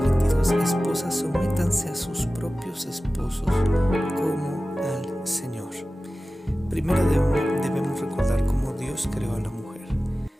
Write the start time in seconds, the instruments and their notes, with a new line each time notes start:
Already playing: synth keys F3 C4 D#4 G4 G#4 C#5 E5
0.05 upright bass F1
0.30 upright piano A#4
0.47 synth keys F3 C4 D#4 G5, upright piano G#4
0.52 synth keys G#4
1.34 upright bass G1, upright piano C5
2.01 muted upright bass stroke
2.19 upright bass A#1
3.05 upright bass D#1
3.47 upright bass F#1, synth keys F#3 C#4 E4 G#4
3.52 synth keys A4
3.72 upright piano B4
3.89 synth keys F#3 C#4 E4 G#5, upright piano A4
3.95 synth keys A4
4.77 upright piano C#5
6.47 upright bass E1
6.88 upright bass F#1, synth keys F#3 C#4 E4 G#4
6.94 synth keys A4
7.15 upright piano B4
7.31 synth keys F#3 C#4 E4, upright piano A4
7.35 synth keys A4 G#5
8.19 upright bass F#1, upright piano C#5
8.86 muted upright bass stroke
9.04 upright bass G#1
9.90 upright bass E1